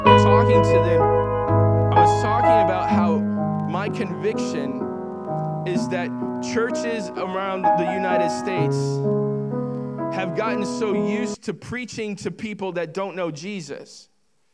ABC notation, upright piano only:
X:1
M:6/8
L:1/16
Q:3/8=42
K:G#m
V:1 name="Upright piano"
z8 g2 e2 | z12 | z8 g f d2 | z12 |]
V:2 name="Upright piano"
G,2 E2 G2 E2 G2 E2 | G,,2 D,2 F,2 B,2 F,2 D,2 | B,,2 F,2 D2 F2 D2 F,2 | C,2 G,2 B,2 E2 B,2 G,2 |]